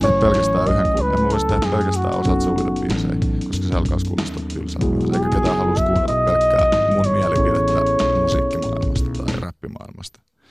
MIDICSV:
0, 0, Header, 1, 6, 480
1, 0, Start_track
1, 0, Tempo, 638298
1, 1697, Time_signature, 4, 2, 24, 8
1, 7112, End_track
2, 0, Start_track
2, 0, Title_t, "Flugelhorn"
2, 0, Program_c, 0, 56
2, 27, Note_on_c, 0, 73, 99
2, 508, Note_on_c, 0, 75, 86
2, 519, Note_off_c, 0, 73, 0
2, 761, Note_on_c, 0, 71, 96
2, 772, Note_off_c, 0, 75, 0
2, 999, Note_on_c, 0, 69, 83
2, 1011, Note_off_c, 0, 71, 0
2, 1241, Note_on_c, 0, 68, 88
2, 1252, Note_off_c, 0, 69, 0
2, 1473, Note_on_c, 0, 66, 77
2, 1484, Note_off_c, 0, 68, 0
2, 2185, Note_off_c, 0, 66, 0
2, 3859, Note_on_c, 0, 68, 94
2, 4342, Note_on_c, 0, 76, 83
2, 4354, Note_off_c, 0, 68, 0
2, 4568, Note_off_c, 0, 76, 0
2, 4572, Note_on_c, 0, 75, 119
2, 5307, Note_on_c, 0, 73, 92
2, 5319, Note_off_c, 0, 75, 0
2, 6742, Note_off_c, 0, 73, 0
2, 7112, End_track
3, 0, Start_track
3, 0, Title_t, "Tine electric piano"
3, 0, Program_c, 1, 4
3, 0, Note_on_c, 1, 54, 69
3, 0, Note_on_c, 1, 57, 69
3, 0, Note_on_c, 1, 61, 66
3, 0, Note_on_c, 1, 64, 61
3, 0, Note_on_c, 1, 80, 69
3, 1658, Note_off_c, 1, 54, 0
3, 1666, Note_off_c, 1, 61, 0
3, 1668, Note_off_c, 1, 64, 0
3, 1672, Note_off_c, 1, 80, 0
3, 1681, Note_on_c, 1, 54, 58
3, 1687, Note_on_c, 1, 59, 54
3, 1688, Note_off_c, 1, 57, 0
3, 1696, Note_on_c, 1, 61, 53
3, 1702, Note_on_c, 1, 63, 55
3, 1706, Note_on_c, 1, 69, 72
3, 3579, Note_off_c, 1, 54, 0
3, 3582, Note_off_c, 1, 59, 0
3, 3586, Note_off_c, 1, 61, 0
3, 3589, Note_off_c, 1, 63, 0
3, 3591, Note_off_c, 1, 69, 0
3, 3601, Note_on_c, 1, 54, 68
3, 3607, Note_on_c, 1, 59, 67
3, 3616, Note_on_c, 1, 66, 65
3, 3621, Note_on_c, 1, 64, 69
3, 3630, Note_on_c, 1, 68, 82
3, 5498, Note_off_c, 1, 54, 0
3, 5502, Note_off_c, 1, 59, 0
3, 5506, Note_off_c, 1, 66, 0
3, 5509, Note_off_c, 1, 64, 0
3, 5513, Note_off_c, 1, 68, 0
3, 5525, Note_on_c, 1, 68, 66
3, 5528, Note_on_c, 1, 59, 59
3, 5538, Note_on_c, 1, 61, 57
3, 5545, Note_on_c, 1, 64, 53
3, 5553, Note_on_c, 1, 69, 74
3, 7112, Note_off_c, 1, 59, 0
3, 7112, Note_off_c, 1, 61, 0
3, 7112, Note_off_c, 1, 64, 0
3, 7112, Note_off_c, 1, 68, 0
3, 7112, Note_off_c, 1, 69, 0
3, 7112, End_track
4, 0, Start_track
4, 0, Title_t, "Upright bass"
4, 0, Program_c, 2, 32
4, 0, Note_on_c, 2, 30, 92
4, 233, Note_off_c, 2, 30, 0
4, 254, Note_on_c, 2, 33, 87
4, 621, Note_off_c, 2, 33, 0
4, 734, Note_on_c, 2, 37, 94
4, 1191, Note_off_c, 2, 37, 0
4, 1215, Note_on_c, 2, 42, 88
4, 1581, Note_off_c, 2, 42, 0
4, 1696, Note_on_c, 2, 30, 87
4, 2152, Note_off_c, 2, 30, 0
4, 2169, Note_on_c, 2, 33, 98
4, 2538, Note_off_c, 2, 33, 0
4, 2652, Note_on_c, 2, 42, 91
4, 3110, Note_off_c, 2, 42, 0
4, 3135, Note_on_c, 2, 39, 84
4, 3592, Note_off_c, 2, 39, 0
4, 3621, Note_on_c, 2, 28, 99
4, 4075, Note_off_c, 2, 28, 0
4, 4088, Note_on_c, 2, 30, 83
4, 4457, Note_off_c, 2, 30, 0
4, 4571, Note_on_c, 2, 35, 87
4, 5030, Note_off_c, 2, 35, 0
4, 5061, Note_on_c, 2, 32, 81
4, 5515, Note_off_c, 2, 32, 0
4, 5534, Note_on_c, 2, 33, 107
4, 5991, Note_off_c, 2, 33, 0
4, 6022, Note_on_c, 2, 35, 78
4, 6385, Note_off_c, 2, 35, 0
4, 6502, Note_on_c, 2, 33, 83
4, 6727, Note_off_c, 2, 33, 0
4, 6737, Note_on_c, 2, 35, 82
4, 6965, Note_off_c, 2, 35, 0
4, 6971, Note_on_c, 2, 28, 70
4, 7112, Note_off_c, 2, 28, 0
4, 7112, End_track
5, 0, Start_track
5, 0, Title_t, "Muted upright bass strokes"
5, 639, Note_on_c, 9, 29, 35
5, 714, Note_off_c, 9, 29, 0
5, 1594, Note_on_c, 9, 29, 40
5, 1669, Note_off_c, 9, 29, 0
5, 2559, Note_on_c, 9, 29, 42
5, 2634, Note_off_c, 9, 29, 0
5, 4480, Note_on_c, 9, 29, 41
5, 4556, Note_off_c, 9, 29, 0
5, 6398, Note_on_c, 9, 29, 42
5, 6474, Note_off_c, 9, 29, 0
5, 7112, End_track
6, 0, Start_track
6, 0, Title_t, "Drums"
6, 20, Note_on_c, 9, 42, 63
6, 95, Note_off_c, 9, 42, 0
6, 156, Note_on_c, 9, 42, 49
6, 163, Note_on_c, 9, 36, 94
6, 231, Note_off_c, 9, 42, 0
6, 238, Note_off_c, 9, 36, 0
6, 255, Note_on_c, 9, 42, 78
6, 263, Note_on_c, 9, 38, 119
6, 331, Note_off_c, 9, 42, 0
6, 338, Note_off_c, 9, 38, 0
6, 500, Note_on_c, 9, 36, 92
6, 500, Note_on_c, 9, 42, 65
6, 575, Note_off_c, 9, 42, 0
6, 576, Note_off_c, 9, 36, 0
6, 639, Note_on_c, 9, 36, 80
6, 639, Note_on_c, 9, 42, 45
6, 714, Note_off_c, 9, 36, 0
6, 715, Note_off_c, 9, 42, 0
6, 729, Note_on_c, 9, 42, 78
6, 804, Note_off_c, 9, 42, 0
6, 880, Note_on_c, 9, 42, 35
6, 955, Note_off_c, 9, 42, 0
6, 980, Note_on_c, 9, 42, 70
6, 1055, Note_off_c, 9, 42, 0
6, 1121, Note_on_c, 9, 42, 49
6, 1122, Note_on_c, 9, 36, 77
6, 1196, Note_off_c, 9, 42, 0
6, 1197, Note_off_c, 9, 36, 0
6, 1219, Note_on_c, 9, 42, 93
6, 1220, Note_on_c, 9, 38, 115
6, 1295, Note_off_c, 9, 38, 0
6, 1295, Note_off_c, 9, 42, 0
6, 1361, Note_on_c, 9, 42, 36
6, 1437, Note_off_c, 9, 42, 0
6, 1457, Note_on_c, 9, 42, 75
6, 1532, Note_off_c, 9, 42, 0
6, 1597, Note_on_c, 9, 42, 38
6, 1672, Note_off_c, 9, 42, 0
6, 1692, Note_on_c, 9, 42, 88
6, 1696, Note_on_c, 9, 36, 114
6, 1767, Note_off_c, 9, 42, 0
6, 1771, Note_off_c, 9, 36, 0
6, 1837, Note_on_c, 9, 42, 35
6, 1912, Note_off_c, 9, 42, 0
6, 1940, Note_on_c, 9, 42, 70
6, 2015, Note_off_c, 9, 42, 0
6, 2078, Note_on_c, 9, 42, 48
6, 2153, Note_off_c, 9, 42, 0
6, 2179, Note_on_c, 9, 42, 74
6, 2186, Note_on_c, 9, 38, 116
6, 2254, Note_off_c, 9, 42, 0
6, 2261, Note_off_c, 9, 38, 0
6, 2421, Note_on_c, 9, 36, 100
6, 2423, Note_on_c, 9, 42, 69
6, 2496, Note_off_c, 9, 36, 0
6, 2498, Note_off_c, 9, 42, 0
6, 2567, Note_on_c, 9, 42, 48
6, 2642, Note_off_c, 9, 42, 0
6, 2656, Note_on_c, 9, 42, 81
6, 2731, Note_off_c, 9, 42, 0
6, 2799, Note_on_c, 9, 42, 35
6, 2800, Note_on_c, 9, 36, 89
6, 2874, Note_off_c, 9, 42, 0
6, 2875, Note_off_c, 9, 36, 0
6, 2897, Note_on_c, 9, 36, 93
6, 2901, Note_on_c, 9, 42, 75
6, 2972, Note_off_c, 9, 36, 0
6, 2976, Note_off_c, 9, 42, 0
6, 3043, Note_on_c, 9, 42, 52
6, 3119, Note_off_c, 9, 42, 0
6, 3146, Note_on_c, 9, 38, 116
6, 3146, Note_on_c, 9, 42, 85
6, 3221, Note_off_c, 9, 38, 0
6, 3221, Note_off_c, 9, 42, 0
6, 3289, Note_on_c, 9, 42, 38
6, 3364, Note_off_c, 9, 42, 0
6, 3383, Note_on_c, 9, 42, 73
6, 3458, Note_off_c, 9, 42, 0
6, 3523, Note_on_c, 9, 42, 46
6, 3598, Note_off_c, 9, 42, 0
6, 3618, Note_on_c, 9, 42, 87
6, 3619, Note_on_c, 9, 36, 113
6, 3693, Note_off_c, 9, 42, 0
6, 3694, Note_off_c, 9, 36, 0
6, 3765, Note_on_c, 9, 42, 31
6, 3840, Note_off_c, 9, 42, 0
6, 3861, Note_on_c, 9, 42, 73
6, 3936, Note_off_c, 9, 42, 0
6, 3997, Note_on_c, 9, 42, 47
6, 4002, Note_on_c, 9, 36, 97
6, 4072, Note_off_c, 9, 42, 0
6, 4077, Note_off_c, 9, 36, 0
6, 4099, Note_on_c, 9, 42, 70
6, 4106, Note_on_c, 9, 38, 126
6, 4174, Note_off_c, 9, 42, 0
6, 4181, Note_off_c, 9, 38, 0
6, 4338, Note_on_c, 9, 42, 77
6, 4339, Note_on_c, 9, 36, 99
6, 4413, Note_off_c, 9, 42, 0
6, 4415, Note_off_c, 9, 36, 0
6, 4478, Note_on_c, 9, 36, 84
6, 4481, Note_on_c, 9, 42, 52
6, 4554, Note_off_c, 9, 36, 0
6, 4556, Note_off_c, 9, 42, 0
6, 4571, Note_on_c, 9, 42, 79
6, 4646, Note_off_c, 9, 42, 0
6, 4717, Note_on_c, 9, 42, 34
6, 4792, Note_off_c, 9, 42, 0
6, 4819, Note_on_c, 9, 42, 74
6, 4894, Note_off_c, 9, 42, 0
6, 4955, Note_on_c, 9, 42, 57
6, 4959, Note_on_c, 9, 36, 84
6, 5031, Note_off_c, 9, 42, 0
6, 5034, Note_off_c, 9, 36, 0
6, 5055, Note_on_c, 9, 38, 109
6, 5055, Note_on_c, 9, 42, 95
6, 5130, Note_off_c, 9, 38, 0
6, 5130, Note_off_c, 9, 42, 0
6, 5199, Note_on_c, 9, 42, 34
6, 5274, Note_off_c, 9, 42, 0
6, 5292, Note_on_c, 9, 42, 79
6, 5368, Note_off_c, 9, 42, 0
6, 5433, Note_on_c, 9, 42, 48
6, 5509, Note_off_c, 9, 42, 0
6, 5532, Note_on_c, 9, 42, 77
6, 5534, Note_on_c, 9, 36, 120
6, 5607, Note_off_c, 9, 42, 0
6, 5609, Note_off_c, 9, 36, 0
6, 5677, Note_on_c, 9, 42, 34
6, 5753, Note_off_c, 9, 42, 0
6, 5774, Note_on_c, 9, 42, 75
6, 5783, Note_on_c, 9, 38, 35
6, 5849, Note_off_c, 9, 42, 0
6, 5858, Note_off_c, 9, 38, 0
6, 5914, Note_on_c, 9, 42, 46
6, 5990, Note_off_c, 9, 42, 0
6, 6009, Note_on_c, 9, 42, 80
6, 6016, Note_on_c, 9, 38, 123
6, 6084, Note_off_c, 9, 42, 0
6, 6091, Note_off_c, 9, 38, 0
6, 6254, Note_on_c, 9, 42, 74
6, 6258, Note_on_c, 9, 36, 91
6, 6329, Note_off_c, 9, 42, 0
6, 6333, Note_off_c, 9, 36, 0
6, 6398, Note_on_c, 9, 42, 45
6, 6473, Note_off_c, 9, 42, 0
6, 6486, Note_on_c, 9, 42, 73
6, 6561, Note_off_c, 9, 42, 0
6, 6635, Note_on_c, 9, 42, 36
6, 6638, Note_on_c, 9, 36, 83
6, 6711, Note_off_c, 9, 42, 0
6, 6714, Note_off_c, 9, 36, 0
6, 6736, Note_on_c, 9, 36, 93
6, 6736, Note_on_c, 9, 42, 83
6, 6811, Note_off_c, 9, 36, 0
6, 6811, Note_off_c, 9, 42, 0
6, 6878, Note_on_c, 9, 42, 50
6, 6953, Note_off_c, 9, 42, 0
6, 6979, Note_on_c, 9, 38, 108
6, 6979, Note_on_c, 9, 42, 90
6, 7054, Note_off_c, 9, 38, 0
6, 7054, Note_off_c, 9, 42, 0
6, 7112, End_track
0, 0, End_of_file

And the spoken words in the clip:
tehdä pelkästään yhden, ku- en mä voisi tehdä pelkästään osaat sä uuden biisejä, koska se alkaa kuulostaa tylsältä myös. Eikä ketään haluaisi kuunnella pelkkää mun mielipidettä musiikkimaailmasta tai räppimaailmasta.